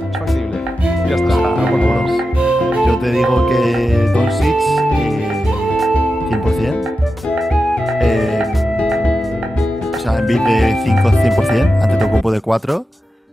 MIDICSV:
0, 0, Header, 1, 5, 480
1, 0, Start_track
1, 0, Tempo, 515907
1, 738, Time_signature, 6, 3, 24, 8
1, 11361, End_track
2, 0, Start_track
2, 0, Title_t, "Quena"
2, 0, Program_c, 0, 77
2, 0, Note_on_c, 0, 76, 87
2, 266, Note_off_c, 0, 76, 0
2, 758, Note_on_c, 0, 76, 85
2, 972, Note_off_c, 0, 76, 0
2, 1002, Note_on_c, 0, 77, 86
2, 1240, Note_on_c, 0, 83, 83
2, 1254, Note_off_c, 0, 77, 0
2, 1281, Note_on_c, 0, 81, 90
2, 1290, Note_off_c, 0, 83, 0
2, 1467, Note_on_c, 0, 77, 95
2, 1481, Note_off_c, 0, 81, 0
2, 2182, Note_off_c, 0, 77, 0
2, 2190, Note_on_c, 0, 84, 97
2, 2519, Note_off_c, 0, 84, 0
2, 2567, Note_on_c, 0, 81, 93
2, 2665, Note_off_c, 0, 81, 0
2, 2686, Note_on_c, 0, 81, 90
2, 2742, Note_off_c, 0, 81, 0
2, 2937, Note_on_c, 0, 84, 102
2, 3421, Note_off_c, 0, 84, 0
2, 3631, Note_on_c, 0, 74, 87
2, 3848, Note_off_c, 0, 74, 0
2, 3877, Note_on_c, 0, 76, 89
2, 4114, Note_on_c, 0, 81, 100
2, 4128, Note_off_c, 0, 76, 0
2, 4588, Note_on_c, 0, 79, 94
2, 4602, Note_off_c, 0, 81, 0
2, 4823, Note_off_c, 0, 79, 0
2, 4843, Note_on_c, 0, 79, 86
2, 5055, Note_off_c, 0, 79, 0
2, 5081, Note_on_c, 0, 81, 74
2, 5143, Note_on_c, 0, 84, 68
2, 5157, Note_off_c, 0, 81, 0
2, 5197, Note_on_c, 0, 81, 97
2, 5211, Note_off_c, 0, 84, 0
2, 6022, Note_off_c, 0, 81, 0
2, 6527, Note_on_c, 0, 74, 87
2, 6583, Note_off_c, 0, 74, 0
2, 6760, Note_on_c, 0, 76, 90
2, 6987, Note_on_c, 0, 80, 98
2, 7001, Note_off_c, 0, 76, 0
2, 7238, Note_on_c, 0, 76, 99
2, 7252, Note_off_c, 0, 80, 0
2, 7594, Note_on_c, 0, 74, 81
2, 7608, Note_off_c, 0, 76, 0
2, 7715, Note_on_c, 0, 76, 90
2, 7729, Note_off_c, 0, 74, 0
2, 7882, Note_off_c, 0, 76, 0
2, 7886, Note_on_c, 0, 79, 64
2, 7944, Note_on_c, 0, 76, 93
2, 7958, Note_off_c, 0, 79, 0
2, 9142, Note_off_c, 0, 76, 0
2, 9399, Note_on_c, 0, 72, 97
2, 9644, Note_on_c, 0, 81, 106
2, 9658, Note_off_c, 0, 72, 0
2, 9866, Note_off_c, 0, 81, 0
2, 9871, Note_on_c, 0, 79, 95
2, 10090, Note_off_c, 0, 79, 0
2, 10123, Note_on_c, 0, 79, 97
2, 10336, Note_off_c, 0, 79, 0
2, 10366, Note_on_c, 0, 76, 91
2, 10578, Note_off_c, 0, 76, 0
2, 10598, Note_on_c, 0, 74, 88
2, 10853, Note_on_c, 0, 76, 88
2, 10867, Note_off_c, 0, 74, 0
2, 11361, Note_off_c, 0, 76, 0
2, 11361, End_track
3, 0, Start_track
3, 0, Title_t, "Pan flute"
3, 0, Program_c, 1, 75
3, 0, Note_on_c, 1, 64, 74
3, 272, Note_off_c, 1, 64, 0
3, 757, Note_on_c, 1, 64, 80
3, 971, Note_off_c, 1, 64, 0
3, 986, Note_on_c, 1, 65, 70
3, 1223, Note_on_c, 1, 69, 74
3, 1237, Note_off_c, 1, 65, 0
3, 1462, Note_on_c, 1, 64, 81
3, 1476, Note_off_c, 1, 69, 0
3, 1583, Note_off_c, 1, 64, 0
3, 1583, Note_on_c, 1, 65, 81
3, 2177, Note_off_c, 1, 65, 0
3, 2183, Note_on_c, 1, 72, 90
3, 2515, Note_off_c, 1, 72, 0
3, 2539, Note_on_c, 1, 69, 82
3, 2650, Note_off_c, 1, 69, 0
3, 2671, Note_on_c, 1, 69, 75
3, 2727, Note_off_c, 1, 69, 0
3, 2912, Note_on_c, 1, 72, 93
3, 3408, Note_off_c, 1, 72, 0
3, 3633, Note_on_c, 1, 62, 73
3, 3849, Note_off_c, 1, 62, 0
3, 3870, Note_on_c, 1, 64, 73
3, 4100, Note_on_c, 1, 69, 84
3, 4114, Note_off_c, 1, 64, 0
3, 4593, Note_on_c, 1, 67, 73
3, 4607, Note_off_c, 1, 69, 0
3, 4825, Note_off_c, 1, 67, 0
3, 4831, Note_on_c, 1, 67, 68
3, 5048, Note_off_c, 1, 67, 0
3, 5068, Note_on_c, 1, 69, 71
3, 5134, Note_on_c, 1, 72, 60
3, 5148, Note_off_c, 1, 69, 0
3, 5169, Note_on_c, 1, 69, 77
3, 5183, Note_off_c, 1, 72, 0
3, 6009, Note_off_c, 1, 69, 0
3, 11361, End_track
4, 0, Start_track
4, 0, Title_t, "Nylon-string guitar"
4, 0, Program_c, 2, 24
4, 0, Note_on_c, 2, 55, 49
4, 0, Note_on_c, 2, 60, 44
4, 0, Note_on_c, 2, 64, 56
4, 7, Note_on_c, 2, 43, 65
4, 157, Note_off_c, 2, 60, 0
4, 158, Note_off_c, 2, 55, 0
4, 158, Note_off_c, 2, 64, 0
4, 247, Note_on_c, 2, 55, 51
4, 251, Note_on_c, 2, 60, 45
4, 254, Note_on_c, 2, 64, 59
4, 478, Note_off_c, 2, 43, 0
4, 479, Note_off_c, 2, 55, 0
4, 482, Note_off_c, 2, 64, 0
4, 485, Note_off_c, 2, 60, 0
4, 490, Note_on_c, 2, 55, 47
4, 494, Note_on_c, 2, 64, 50
4, 496, Note_on_c, 2, 60, 42
4, 685, Note_off_c, 2, 55, 0
4, 687, Note_off_c, 2, 64, 0
4, 689, Note_off_c, 2, 60, 0
4, 723, Note_on_c, 2, 41, 69
4, 971, Note_on_c, 2, 57, 50
4, 976, Note_on_c, 2, 60, 47
4, 980, Note_on_c, 2, 65, 57
4, 1192, Note_off_c, 2, 57, 0
4, 1196, Note_off_c, 2, 41, 0
4, 1198, Note_off_c, 2, 60, 0
4, 1203, Note_off_c, 2, 65, 0
4, 1203, Note_on_c, 2, 57, 55
4, 1210, Note_on_c, 2, 60, 45
4, 1214, Note_on_c, 2, 65, 60
4, 1448, Note_on_c, 2, 48, 69
4, 1593, Note_off_c, 2, 57, 0
4, 1597, Note_off_c, 2, 60, 0
4, 1599, Note_off_c, 2, 65, 0
4, 1686, Note_on_c, 2, 57, 54
4, 1687, Note_on_c, 2, 60, 46
4, 1689, Note_on_c, 2, 65, 55
4, 1918, Note_off_c, 2, 48, 0
4, 1923, Note_off_c, 2, 57, 0
4, 1925, Note_off_c, 2, 60, 0
4, 1930, Note_off_c, 2, 65, 0
4, 1934, Note_on_c, 2, 57, 43
4, 1938, Note_on_c, 2, 60, 42
4, 1941, Note_on_c, 2, 65, 50
4, 2180, Note_on_c, 2, 48, 67
4, 2320, Note_off_c, 2, 57, 0
4, 2321, Note_off_c, 2, 60, 0
4, 2324, Note_off_c, 2, 65, 0
4, 2420, Note_on_c, 2, 57, 55
4, 2424, Note_on_c, 2, 60, 49
4, 2429, Note_on_c, 2, 65, 57
4, 2644, Note_off_c, 2, 48, 0
4, 2651, Note_off_c, 2, 57, 0
4, 2654, Note_off_c, 2, 60, 0
4, 2661, Note_off_c, 2, 65, 0
4, 2661, Note_on_c, 2, 57, 52
4, 2667, Note_on_c, 2, 60, 49
4, 2672, Note_on_c, 2, 65, 58
4, 2903, Note_on_c, 2, 48, 70
4, 3045, Note_off_c, 2, 57, 0
4, 3046, Note_off_c, 2, 60, 0
4, 3050, Note_off_c, 2, 65, 0
4, 3125, Note_on_c, 2, 57, 52
4, 3130, Note_on_c, 2, 60, 49
4, 3134, Note_on_c, 2, 65, 58
4, 3364, Note_off_c, 2, 57, 0
4, 3365, Note_off_c, 2, 60, 0
4, 3366, Note_off_c, 2, 48, 0
4, 3371, Note_off_c, 2, 65, 0
4, 3375, Note_on_c, 2, 57, 46
4, 3377, Note_on_c, 2, 60, 43
4, 3382, Note_on_c, 2, 65, 51
4, 3569, Note_off_c, 2, 57, 0
4, 3569, Note_off_c, 2, 60, 0
4, 3573, Note_off_c, 2, 65, 0
4, 3622, Note_on_c, 2, 43, 65
4, 3857, Note_on_c, 2, 59, 55
4, 3863, Note_on_c, 2, 62, 51
4, 3863, Note_on_c, 2, 67, 60
4, 4075, Note_off_c, 2, 59, 0
4, 4080, Note_off_c, 2, 62, 0
4, 4080, Note_off_c, 2, 67, 0
4, 4086, Note_off_c, 2, 43, 0
4, 4086, Note_on_c, 2, 59, 50
4, 4091, Note_on_c, 2, 62, 48
4, 4092, Note_on_c, 2, 67, 56
4, 4337, Note_on_c, 2, 50, 67
4, 4475, Note_off_c, 2, 59, 0
4, 4478, Note_off_c, 2, 62, 0
4, 4478, Note_off_c, 2, 67, 0
4, 4568, Note_on_c, 2, 59, 57
4, 4569, Note_on_c, 2, 62, 50
4, 4576, Note_on_c, 2, 67, 62
4, 4799, Note_off_c, 2, 59, 0
4, 4803, Note_off_c, 2, 50, 0
4, 4805, Note_off_c, 2, 62, 0
4, 4807, Note_off_c, 2, 67, 0
4, 4811, Note_on_c, 2, 59, 49
4, 4814, Note_on_c, 2, 62, 45
4, 4822, Note_on_c, 2, 67, 51
4, 5006, Note_off_c, 2, 59, 0
4, 5009, Note_off_c, 2, 62, 0
4, 5010, Note_off_c, 2, 67, 0
4, 5052, Note_on_c, 2, 45, 67
4, 5302, Note_on_c, 2, 60, 50
4, 5307, Note_on_c, 2, 64, 48
4, 5308, Note_on_c, 2, 69, 59
4, 5521, Note_off_c, 2, 45, 0
4, 5525, Note_off_c, 2, 60, 0
4, 5528, Note_off_c, 2, 64, 0
4, 5532, Note_off_c, 2, 69, 0
4, 5535, Note_on_c, 2, 60, 50
4, 5542, Note_on_c, 2, 64, 44
4, 5543, Note_on_c, 2, 69, 54
4, 5773, Note_on_c, 2, 40, 64
4, 5921, Note_off_c, 2, 60, 0
4, 5923, Note_off_c, 2, 64, 0
4, 5925, Note_off_c, 2, 69, 0
4, 6009, Note_on_c, 2, 60, 52
4, 6014, Note_on_c, 2, 64, 50
4, 6018, Note_on_c, 2, 69, 55
4, 6233, Note_off_c, 2, 60, 0
4, 6237, Note_off_c, 2, 64, 0
4, 6240, Note_off_c, 2, 69, 0
4, 6241, Note_off_c, 2, 40, 0
4, 6244, Note_on_c, 2, 60, 42
4, 6248, Note_on_c, 2, 64, 41
4, 6252, Note_on_c, 2, 69, 45
4, 6442, Note_off_c, 2, 60, 0
4, 6444, Note_off_c, 2, 64, 0
4, 6446, Note_off_c, 2, 69, 0
4, 6495, Note_on_c, 2, 40, 67
4, 6729, Note_on_c, 2, 59, 55
4, 6739, Note_on_c, 2, 64, 46
4, 6742, Note_on_c, 2, 68, 57
4, 6962, Note_off_c, 2, 40, 0
4, 6977, Note_off_c, 2, 59, 0
4, 6981, Note_off_c, 2, 64, 0
4, 6983, Note_off_c, 2, 68, 0
4, 6988, Note_on_c, 2, 59, 49
4, 6992, Note_on_c, 2, 64, 48
4, 6995, Note_on_c, 2, 68, 57
4, 7231, Note_on_c, 2, 47, 66
4, 7368, Note_off_c, 2, 59, 0
4, 7371, Note_off_c, 2, 64, 0
4, 7372, Note_off_c, 2, 68, 0
4, 7463, Note_on_c, 2, 59, 56
4, 7470, Note_on_c, 2, 64, 47
4, 7473, Note_on_c, 2, 68, 61
4, 7685, Note_off_c, 2, 59, 0
4, 7691, Note_off_c, 2, 47, 0
4, 7693, Note_off_c, 2, 64, 0
4, 7696, Note_on_c, 2, 59, 46
4, 7698, Note_off_c, 2, 68, 0
4, 7704, Note_on_c, 2, 64, 43
4, 7709, Note_on_c, 2, 68, 49
4, 7935, Note_on_c, 2, 47, 63
4, 8082, Note_off_c, 2, 59, 0
4, 8086, Note_off_c, 2, 64, 0
4, 8089, Note_off_c, 2, 68, 0
4, 8173, Note_on_c, 2, 59, 53
4, 8178, Note_on_c, 2, 64, 47
4, 8179, Note_on_c, 2, 68, 61
4, 8403, Note_off_c, 2, 47, 0
4, 8405, Note_off_c, 2, 59, 0
4, 8407, Note_off_c, 2, 68, 0
4, 8409, Note_off_c, 2, 64, 0
4, 8415, Note_on_c, 2, 59, 54
4, 8419, Note_on_c, 2, 68, 57
4, 8421, Note_on_c, 2, 64, 48
4, 8667, Note_on_c, 2, 47, 72
4, 8802, Note_off_c, 2, 59, 0
4, 8803, Note_off_c, 2, 68, 0
4, 8804, Note_off_c, 2, 64, 0
4, 8900, Note_on_c, 2, 59, 51
4, 8904, Note_on_c, 2, 64, 51
4, 8908, Note_on_c, 2, 68, 58
4, 9119, Note_off_c, 2, 59, 0
4, 9122, Note_off_c, 2, 64, 0
4, 9128, Note_off_c, 2, 68, 0
4, 9129, Note_off_c, 2, 47, 0
4, 9130, Note_on_c, 2, 59, 48
4, 9135, Note_on_c, 2, 64, 43
4, 9139, Note_on_c, 2, 68, 50
4, 9326, Note_off_c, 2, 59, 0
4, 9328, Note_off_c, 2, 64, 0
4, 9332, Note_off_c, 2, 68, 0
4, 9384, Note_on_c, 2, 48, 67
4, 9615, Note_on_c, 2, 60, 57
4, 9621, Note_on_c, 2, 64, 49
4, 9628, Note_on_c, 2, 67, 62
4, 9847, Note_off_c, 2, 60, 0
4, 9848, Note_off_c, 2, 48, 0
4, 9853, Note_off_c, 2, 64, 0
4, 9858, Note_off_c, 2, 67, 0
4, 9859, Note_on_c, 2, 60, 57
4, 9864, Note_on_c, 2, 64, 47
4, 9869, Note_on_c, 2, 67, 62
4, 10114, Note_on_c, 2, 43, 72
4, 10244, Note_off_c, 2, 60, 0
4, 10247, Note_off_c, 2, 64, 0
4, 10250, Note_off_c, 2, 67, 0
4, 10344, Note_on_c, 2, 60, 50
4, 10348, Note_on_c, 2, 64, 47
4, 10351, Note_on_c, 2, 67, 63
4, 10566, Note_off_c, 2, 60, 0
4, 10567, Note_off_c, 2, 64, 0
4, 10569, Note_off_c, 2, 67, 0
4, 10574, Note_off_c, 2, 43, 0
4, 10576, Note_on_c, 2, 60, 50
4, 10578, Note_on_c, 2, 64, 39
4, 10583, Note_on_c, 2, 67, 52
4, 10814, Note_on_c, 2, 43, 70
4, 10963, Note_off_c, 2, 60, 0
4, 10964, Note_off_c, 2, 64, 0
4, 10965, Note_off_c, 2, 67, 0
4, 11062, Note_on_c, 2, 60, 51
4, 11066, Note_on_c, 2, 64, 49
4, 11069, Note_on_c, 2, 67, 61
4, 11284, Note_off_c, 2, 43, 0
4, 11289, Note_off_c, 2, 60, 0
4, 11295, Note_off_c, 2, 64, 0
4, 11300, Note_on_c, 2, 60, 50
4, 11302, Note_off_c, 2, 67, 0
4, 11306, Note_on_c, 2, 64, 45
4, 11313, Note_on_c, 2, 67, 58
4, 11361, Note_off_c, 2, 60, 0
4, 11361, Note_off_c, 2, 64, 0
4, 11361, Note_off_c, 2, 67, 0
4, 11361, End_track
5, 0, Start_track
5, 0, Title_t, "Bombo"
5, 22, Note_on_c, 9, 37, 23
5, 115, Note_off_c, 9, 37, 0
5, 138, Note_on_c, 9, 37, 59
5, 231, Note_off_c, 9, 37, 0
5, 258, Note_on_c, 9, 37, 24
5, 258, Note_on_c, 9, 43, 72
5, 351, Note_off_c, 9, 37, 0
5, 351, Note_off_c, 9, 43, 0
5, 388, Note_on_c, 9, 37, 23
5, 481, Note_off_c, 9, 37, 0
5, 620, Note_on_c, 9, 37, 60
5, 713, Note_off_c, 9, 37, 0
5, 734, Note_on_c, 9, 43, 78
5, 827, Note_off_c, 9, 43, 0
5, 973, Note_on_c, 9, 37, 25
5, 1066, Note_off_c, 9, 37, 0
5, 1201, Note_on_c, 9, 43, 73
5, 1294, Note_off_c, 9, 43, 0
5, 1552, Note_on_c, 9, 37, 61
5, 1646, Note_off_c, 9, 37, 0
5, 1683, Note_on_c, 9, 43, 74
5, 1777, Note_off_c, 9, 43, 0
5, 1929, Note_on_c, 9, 37, 26
5, 2022, Note_off_c, 9, 37, 0
5, 2040, Note_on_c, 9, 37, 61
5, 2133, Note_off_c, 9, 37, 0
5, 2163, Note_on_c, 9, 43, 75
5, 2256, Note_off_c, 9, 43, 0
5, 2407, Note_on_c, 9, 37, 23
5, 2500, Note_off_c, 9, 37, 0
5, 2533, Note_on_c, 9, 37, 55
5, 2626, Note_off_c, 9, 37, 0
5, 2645, Note_on_c, 9, 43, 79
5, 2738, Note_off_c, 9, 43, 0
5, 3013, Note_on_c, 9, 37, 62
5, 3106, Note_off_c, 9, 37, 0
5, 3131, Note_on_c, 9, 43, 78
5, 3224, Note_off_c, 9, 43, 0
5, 3368, Note_on_c, 9, 37, 26
5, 3461, Note_off_c, 9, 37, 0
5, 3483, Note_on_c, 9, 37, 58
5, 3576, Note_off_c, 9, 37, 0
5, 3609, Note_on_c, 9, 43, 77
5, 3702, Note_off_c, 9, 43, 0
5, 3850, Note_on_c, 9, 37, 25
5, 3943, Note_off_c, 9, 37, 0
5, 3976, Note_on_c, 9, 37, 57
5, 4069, Note_off_c, 9, 37, 0
5, 4089, Note_on_c, 9, 43, 74
5, 4183, Note_off_c, 9, 43, 0
5, 4445, Note_on_c, 9, 37, 56
5, 4538, Note_off_c, 9, 37, 0
5, 4569, Note_on_c, 9, 43, 63
5, 4662, Note_off_c, 9, 43, 0
5, 4810, Note_on_c, 9, 37, 21
5, 4903, Note_off_c, 9, 37, 0
5, 4933, Note_on_c, 9, 37, 50
5, 5026, Note_off_c, 9, 37, 0
5, 5058, Note_on_c, 9, 37, 20
5, 5058, Note_on_c, 9, 43, 70
5, 5151, Note_off_c, 9, 37, 0
5, 5151, Note_off_c, 9, 43, 0
5, 5175, Note_on_c, 9, 37, 21
5, 5268, Note_off_c, 9, 37, 0
5, 5297, Note_on_c, 9, 37, 22
5, 5390, Note_off_c, 9, 37, 0
5, 5419, Note_on_c, 9, 37, 53
5, 5512, Note_off_c, 9, 37, 0
5, 5527, Note_on_c, 9, 43, 68
5, 5620, Note_off_c, 9, 43, 0
5, 5888, Note_on_c, 9, 37, 54
5, 5981, Note_off_c, 9, 37, 0
5, 6002, Note_on_c, 9, 43, 66
5, 6095, Note_off_c, 9, 43, 0
5, 6256, Note_on_c, 9, 37, 23
5, 6349, Note_off_c, 9, 37, 0
5, 6383, Note_on_c, 9, 37, 54
5, 6476, Note_off_c, 9, 37, 0
5, 6498, Note_on_c, 9, 43, 87
5, 6591, Note_off_c, 9, 43, 0
5, 6742, Note_on_c, 9, 37, 25
5, 6835, Note_off_c, 9, 37, 0
5, 6862, Note_on_c, 9, 37, 62
5, 6955, Note_off_c, 9, 37, 0
5, 6984, Note_on_c, 9, 43, 86
5, 7077, Note_off_c, 9, 43, 0
5, 7337, Note_on_c, 9, 37, 64
5, 7430, Note_off_c, 9, 37, 0
5, 7458, Note_on_c, 9, 43, 79
5, 7551, Note_off_c, 9, 43, 0
5, 7710, Note_on_c, 9, 37, 26
5, 7803, Note_off_c, 9, 37, 0
5, 7822, Note_on_c, 9, 37, 61
5, 7915, Note_off_c, 9, 37, 0
5, 7939, Note_on_c, 9, 43, 82
5, 8032, Note_off_c, 9, 43, 0
5, 8183, Note_on_c, 9, 37, 25
5, 8276, Note_off_c, 9, 37, 0
5, 8297, Note_on_c, 9, 37, 62
5, 8390, Note_off_c, 9, 37, 0
5, 8407, Note_on_c, 9, 43, 76
5, 8500, Note_off_c, 9, 43, 0
5, 8771, Note_on_c, 9, 37, 61
5, 8864, Note_off_c, 9, 37, 0
5, 8889, Note_on_c, 9, 43, 72
5, 8982, Note_off_c, 9, 43, 0
5, 9137, Note_on_c, 9, 37, 25
5, 9230, Note_off_c, 9, 37, 0
5, 9247, Note_on_c, 9, 37, 58
5, 9340, Note_off_c, 9, 37, 0
5, 9372, Note_on_c, 9, 43, 72
5, 9465, Note_off_c, 9, 43, 0
5, 9617, Note_on_c, 9, 37, 25
5, 9710, Note_off_c, 9, 37, 0
5, 9728, Note_on_c, 9, 37, 57
5, 9821, Note_off_c, 9, 37, 0
5, 9846, Note_on_c, 9, 43, 83
5, 9939, Note_off_c, 9, 43, 0
5, 10211, Note_on_c, 9, 37, 64
5, 10304, Note_off_c, 9, 37, 0
5, 10329, Note_on_c, 9, 43, 82
5, 10422, Note_off_c, 9, 43, 0
5, 10575, Note_on_c, 9, 37, 28
5, 10668, Note_off_c, 9, 37, 0
5, 10694, Note_on_c, 9, 37, 66
5, 10787, Note_off_c, 9, 37, 0
5, 10805, Note_on_c, 9, 43, 87
5, 10898, Note_off_c, 9, 43, 0
5, 11063, Note_on_c, 9, 37, 25
5, 11156, Note_off_c, 9, 37, 0
5, 11177, Note_on_c, 9, 37, 65
5, 11270, Note_off_c, 9, 37, 0
5, 11293, Note_on_c, 9, 37, 27
5, 11293, Note_on_c, 9, 43, 79
5, 11361, Note_off_c, 9, 37, 0
5, 11361, Note_off_c, 9, 43, 0
5, 11361, End_track
0, 0, End_of_file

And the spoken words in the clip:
Es factible. Ya o está. sea, no por culo. vamos, yo te digo que Doncic eh, 100%. Eh, o sea, en vez de 5 100%, ante Tocumpo de 4.